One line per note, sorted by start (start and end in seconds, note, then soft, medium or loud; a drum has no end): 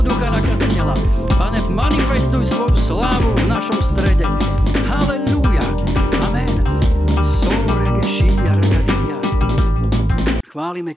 0.00 4.02 A3 medium
0.00 1.27 E4 medium
0.00 4.02 C5 medium
0.00 tambourine medium
0.09 1.14 G1 medium
0.09 0.26 G3 loud
0.09 snare medium
0.18 closed hi-hat soft
0.27 0.77 G3 medium
0.27 closed hi-hat medium
0.36 snare medium
0.44 kick medium
0.44 snare medium
0.61 snare loud
0.61 closed hi-hat medium
0.70 snare medium
0.70 closed hi-hat soft
0.70 tambourine medium
0.78 1.29 G3 medium
0.78 tambourine medium
0.87 closed hi-hat soft
0.96 snare medium
0.96 closed hi-hat medium
1.05 kick medium
1.13 1.81 E1 medium
1.13 tambourine medium
1.30 1.81 G3 loud
1.30 9.54 D4 medium
1.30 kick loud
1.30 snare medium
1.30 closed hi-hat medium
1.39 tambourine medium
1.56 snare medium
1.56 closed hi-hat soft
1.65 closed hi-hat medium
1.82 1.99 G3 loud
1.82 kick medium
1.91 2.15 A1 medium
1.91 snare medium
1.99 2.50 G3 medium
1.99 snare loud
1.99 closed hi-hat medium
2.08 closed hi-hat soft
2.16 2.50 C2 medium
2.16 snare medium
2.16 tambourine medium
2.25 closed hi-hat soft
2.30 closed hi-hat soft
2.34 closed hi-hat medium
2.51 3.02 G3 medium
2.51 snare medium
2.51 tambourine medium
2.68 2.93 A1 loud
2.68 kick loud
2.68 closed hi-hat medium
2.77 snare medium
2.77 tambourine medium
2.94 3.27 E1 medium
2.94 closed hi-hat soft
3.03 3.54 G3 loud
3.03 closed hi-hat medium
3.12 snare medium
3.20 kick medium
3.20 snare medium
3.28 3.53 A1 medium
3.37 snare loud
3.37 snare medium
3.37 closed hi-hat medium
3.46 closed hi-hat soft
3.46 tambourine medium
3.55 3.71 G3 loud
3.55 tambourine medium
3.63 closed hi-hat soft
3.72 4.11 G3 medium
3.72 snare medium
3.72 closed hi-hat medium
3.81 kick medium
3.89 3.99 C2 medium
3.89 tambourine medium
3.97 4.05 A1 medium
3.97 snare medium
4.06 5.09 G1 loud
4.06 9.54 G3 medium
4.06 9.54 A#4 medium
4.06 kick loud
4.06 snare medium
4.06 closed hi-hat medium
4.15 tambourine medium
4.24 4.40 G3 loud
4.32 closed hi-hat soft
4.40 5.43 G3 medium
4.40 snare medium
4.40 closed hi-hat medium
4.58 kick medium
4.66 snare medium
4.75 snare loud
4.75 closed hi-hat medium
4.84 closed hi-hat soft
4.92 6.65 C4 medium
4.92 tambourine medium
5.01 snare medium
5.01 closed hi-hat soft
5.10 closed hi-hat medium
5.26 5.37 G2 loud
5.26 snare medium
5.26 tambourine medium
5.35 5.60 A#1 medium
5.44 5.95 G3 loud
5.44 kick loud
5.44 closed hi-hat medium
5.52 tambourine medium
5.61 6.66 F1 medium
5.61 snare medium
5.70 closed hi-hat soft
5.78 closed hi-hat medium
5.87 snare medium
5.96 6.12 G3 loud
5.96 kick medium
5.96 snare medium
6.13 7.16 G3 medium
6.13 snare loud
6.13 closed hi-hat medium
6.22 snare medium
6.22 closed hi-hat soft
6.22 tambourine medium
6.31 tambourine medium
6.39 closed hi-hat soft
6.48 snare medium
6.48 closed hi-hat medium
6.56 kick medium
6.65 7.33 D2 medium
6.65 8.37 C4 medium
6.65 tambourine soft
6.67 tambourine soft
6.70 tambourine soft
6.72 tambourine soft
6.75 tambourine soft
6.77 tambourine soft
6.79 kick loud
6.79 snare medium
6.79 closed hi-hat medium
6.79 tambourine medium
6.91 tambourine medium
7.08 snare soft
7.08 closed hi-hat soft
7.11 snare soft
7.14 7.67 G3 loud
7.14 snare soft
7.14 closed hi-hat medium
7.34 kick medium
7.42 7.67 G1 medium
7.42 snare medium
7.51 snare loud
7.51 closed hi-hat medium
7.60 closed hi-hat soft
7.68 8.02 A#1 medium
7.68 7.85 G3 loud
7.68 snare medium
7.68 tambourine medium
7.77 closed hi-hat soft
7.85 8.88 G3 medium
7.85 closed hi-hat medium
8.03 snare medium
8.03 tambourine medium
8.20 8.45 G1 loud
8.20 kick loud
8.20 closed hi-hat medium
8.29 snare medium
8.29 tambourine medium
8.38 10.09 C4 medium
8.46 8.79 G2 medium
8.46 closed hi-hat soft
8.54 closed hi-hat medium
8.63 snare medium
8.71 kick medium
8.71 snare medium
8.80 9.05 G1 medium
8.89 9.22 G3 loud
8.89 snare loud
8.89 snare soft
8.89 closed hi-hat medium
8.97 closed hi-hat soft
8.97 tambourine medium
9.06 tambourine medium
9.15 closed hi-hat soft
9.23 9.40 G3 loud
9.23 snare medium
9.23 closed hi-hat medium
9.32 kick medium
9.40 9.51 A#1 medium
9.40 9.57 G3 loud
9.40 tambourine medium
9.49 9.57 G1 medium
9.49 snare soft
9.57 10.40 A1 loud
9.57 10.40 G3 medium
9.57 10.40 A3 medium
9.57 10.40 E4 medium
9.57 10.40 C5 medium
9.57 kick loud
9.57 snare medium
9.57 closed hi-hat medium
9.67 tambourine medium
9.84 closed hi-hat soft
9.92 snare medium
9.92 closed hi-hat medium
10.10 10.40 C4 medium
10.10 kick medium
10.18 snare medium
10.27 snare loud
10.27 closed hi-hat medium
10.36 closed hi-hat soft